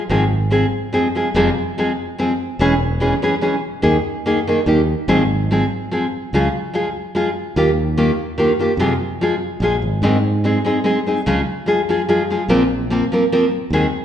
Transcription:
0.09 fingered electric bass G#1, nylon-string guitar G#2 D#3 F3 G#3 C4 G#4
0.50 nylon-string guitar F3 G#3 C4 G#4
0.93 nylon-string guitar F3 G#3 C4 G#4
1.15 nylon-string guitar F3 G#3 C4 G#4
1.34 fingered electric bass F1, nylon-string guitar F2 C3 F3 G#3 C4 G#4
1.78 nylon-string guitar F3 G#3 C4 G#4
2.18 nylon-string guitar F3 G#3 C4 G#4
2.59 fingered electric bass E1, nylon-string guitar E3 G#3 C#4 G#4
3.00 nylon-string guitar E3 G#3 C#4 G#4
3.22 nylon-string guitar E3 G#3 C#4 G#4
3.41 nylon-string guitar E3 G#3 C#4 G#4
3.82 fingered electric bass D#2, nylon-string guitar D#3 A#3 D#4 G#4
4.26 nylon-string guitar D#3 A#3 D#4 G#4
4.47 nylon-string guitar D#3 A#3 D#4 G#4
4.66 fingered electric bass D#2, nylon-string guitar D#3 A#3 D#4 G4
5.08 fingered electric bass G#1, nylon-string guitar G#2 D#3 F3 G#3 C4 G#4
5.51 nylon-string guitar F3 G#3 C4 G#4
5.91 nylon-string guitar F3 G#3 C4 G#4
6.33 fingered electric bass C#2, nylon-string guitar C#3 F3 G#3 F4 G#4
6.74 nylon-string guitar F3 G#3 F4 G#4
7.15 nylon-string guitar F3 G#3 F4 G#4
7.56 fingered electric bass D#2, nylon-string guitar D#3 A#3 F4 G4
7.98 nylon-string guitar D#3 A#3 F4 G4
8.38 nylon-string guitar D#3 A#3 F4 G4
8.59 nylon-string guitar D#3 A#3 F4 G4
8.77 fingered electric bass F2, nylon-string guitar F2 C3 F3 G#3 F4 G#4
9.21 nylon-string guitar F3 G#3 F4 G#4
9.60 fingered electric bass A#1, nylon-string guitar F3 G#3 F4 G#4
9.82 fingered electric bass G#1
10.02 fingered electric bass G#2, nylon-string guitar G#2 D#3 G#3 C4 D#4 G#4
10.44 nylon-string guitar G#3 C4 D#4 G#4
10.65 nylon-string guitar G#3 C4 D#4 G#4
10.84 nylon-string guitar G#3 C4 D#4 G#4
11.06 nylon-string guitar G#3 C4 D#4 G#4
11.26 fingered electric bass C#2, nylon-string guitar C#3 F3 G#3 F4 G#4
11.66 nylon-string guitar F3 G#3 F4 G#4
11.89 nylon-string guitar F3 G#3 F4 G#4
12.09 nylon-string guitar F3 G#3 F4 G#4
12.30 nylon-string guitar F3 G#3 F4 G#4
12.48 fingered electric bass A#1, nylon-string guitar A#2 F3 A#3 C4 A#4
12.90 nylon-string guitar F3 A#3 C4 A#4
13.12 nylon-string guitar F3 A#3 C4 A#4
13.32 nylon-string guitar F3 A#3 C4 A#4
13.70 fingered electric bass D#2, nylon-string guitar D#3 G#3 C4 G#4

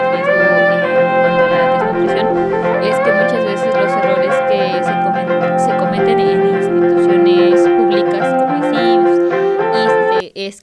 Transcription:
Already playing: double bass F1, horsehead fiddle C5
0.12 lute F3 C4, horsehead fiddle D5
0.26 lute F3 C4
0.39 lute F3 C4
0.67 lute F3 C4
0.81 lute F3 C4, horsehead fiddle C5
0.95 lute F3 C4
1.23 lute F3 C4
1.37 lute F3 C4
1.51 lute F3 C4
1.79 lute F3 C4, horsehead fiddle A4
1.93 lute F3 C4, horsehead fiddle F4
2.05 lute F3 C4, horsehead fiddle G4
2.19 horsehead fiddle A4
2.30 horsehead fiddle F4
2.35 lute F3 C4
2.42 horsehead fiddle G4
2.49 lute F3 C4
2.53 horsehead fiddle A4
2.62 lute F3 C4, horsehead fiddle A4
2.74 horsehead fiddle D5
2.79 horsehead fiddle C5
2.91 lute F3 C4, horsehead fiddle D5
3.04 lute F3 C4
3.19 lute F3 C4
3.35 horsehead fiddle C5
3.46 lute F3 C4
3.61 lute F3 C4
3.74 double bass F1, lute F3 C4
3.91 horsehead fiddle C#5
4.02 lute F3 C4
4.07 horsehead fiddle C5
4.16 lute F3 C4
4.23 horsehead fiddle C#5
4.29 lute F3 C4
4.38 horsehead fiddle C5
4.58 lute F3 C4
4.72 lute F3 C4
4.86 lute F3 C4
5.14 lute F3 C4
5.27 lute F3 C4
5.41 lute F3 C4
5.70 lute F3 C4
5.84 lute F3 C4
5.97 lute F3 C4, horsehead fiddle G4
6.26 lute F3 C4
6.39 lute F3 C4
6.53 lute F3 C4
6.69 horsehead fiddle F4
6.81 lute F3 C4
6.95 lute F3 C4
7.09 lute F3 C4
7.36 lute F3 C4
7.50 lute F3 C4
7.64 lute F3 C4
7.92 lute F3 C4
8.06 lute F3 C4
8.20 lute F3 C4, horsehead fiddle C4
8.47 lute F3 C4, horsehead fiddle D4
8.61 lute F3 C4
8.75 lute F3 C4, horsehead fiddle F4
9.03 lute F3 C4
9.30 lute F3 C4, horsehead fiddle G4
9.59 lute F3 C4, horsehead fiddle A4
9.72 lute F3 C4
9.86 lute F3 C4
10.14 lute F3 C4

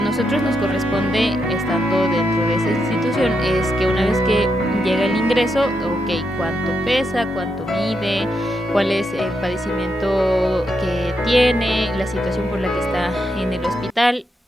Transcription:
Already playing: double bass F#1, grand piano F#2 C#3 E4 F#4, viola B3, cello E4
0.18 double bass G#1, grand piano G#2, cello C#4
0.44 grand piano D#4
0.69 grand piano F#4
0.93 grand piano D#3
1.18 cello B3, grand piano D#4
1.43 grand piano D#3, cello F#4
1.66 double bass A1, grand piano A2, viola C#4, cello E4
1.92 grand piano C#4
2.16 viola A3, grand piano E4
2.41 grand piano E3
2.65 viola B3, grand piano C#4, cello D#4
2.90 grand piano E3, cello E4
3.12 grand piano B1, double bass B1, viola D#3, cello F#4
3.39 grand piano B3
3.63 viola F#3, grand piano D#4
3.88 grand piano F#2
4.12 grand piano B3, cello B4
4.36 grand piano F#2
4.60 double bass F#1, grand piano F#2, viola B3, cello D#4
4.84 grand piano C#4
5.09 grand piano E3, viola A3
5.35 grand piano C#3
5.61 viola G#3, grand piano C#4, cello E4
5.86 grand piano C#3
6.12 grand piano F#2, viola F#3, cello F#4
6.38 grand piano C#4
6.63 grand piano E4
6.90 grand piano C#3
7.16 grand piano C#4
7.42 grand piano C#3 F#5
7.67 grand piano A1 E5, double bass A1, cello C#4, viola C#5
7.93 viola B4
8.17 grand piano C#4 E4 B4, cello E4, viola A4
8.42 viola C#5
8.68 grand piano C#4 E4 B4, cello C#4
9.17 double bass B1, grand piano B1 D#5, cello D#4, viola B4
9.68 grand piano D#4 G#4 B4, viola G#4
10.18 grand piano D#4 G#4 B4, viola C#5
10.43 viola B4, grand piano D#5
10.67 grand piano B1 C#5, cello F#4, viola A4
11.17 grand piano A3 D#4 B4, cello G#4
11.66 grand piano D#4 A4 B4, cello F#4, viola A4
12.16 grand piano B1 B4, cello D#4, viola G#4
12.66 cello C#4, grand piano D#4 G#4 B4, viola C#5
12.91 viola B4
13.14 cello B3, grand piano D#4 G#4 B4 D#5, viola B4
13.39 viola G#4
13.64 double bass A1, grand piano A1 B5, viola A4

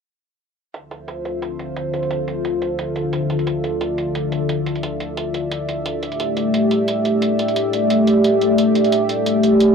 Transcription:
0.74 analog synth pad D3 F4 A4 C5 E5, closed hi-hat
0.91 closed hi-hat
1.08 closed hi-hat
1.25 closed hi-hat
1.42 closed hi-hat
1.59 closed hi-hat
1.77 closed hi-hat
1.94 closed hi-hat
2.03 closed hi-hat
2.11 closed hi-hat
2.28 closed hi-hat
2.45 closed hi-hat
2.62 closed hi-hat
2.79 closed hi-hat
2.96 closed hi-hat
3.13 closed hi-hat
3.30 closed hi-hat
3.39 closed hi-hat
3.47 analog synth pad D5, closed hi-hat
3.64 closed hi-hat
3.81 closed hi-hat
3.98 closed hi-hat
4.15 closed hi-hat
4.32 closed hi-hat
4.49 closed hi-hat
4.66 closed hi-hat
4.76 closed hi-hat
4.83 closed hi-hat
5.00 closed hi-hat
5.17 closed hi-hat
5.34 closed hi-hat
5.52 closed hi-hat
5.69 closed hi-hat
5.86 closed hi-hat
6.03 analog synth pad A3 G4, closed hi-hat
6.12 closed hi-hat
6.20 closed hi-hat
6.37 closed hi-hat
6.54 closed hi-hat
6.71 closed hi-hat
6.88 closed hi-hat
7.05 closed hi-hat
7.22 closed hi-hat
7.39 closed hi-hat
7.48 closed hi-hat
7.56 closed hi-hat
7.73 closed hi-hat
7.90 closed hi-hat
8.07 closed hi-hat
8.24 closed hi-hat
8.41 closed hi-hat
8.58 closed hi-hat
8.75 closed hi-hat
8.84 closed hi-hat
8.92 closed hi-hat
9.09 closed hi-hat
9.26 closed hi-hat
9.43 closed hi-hat
9.60 closed hi-hat

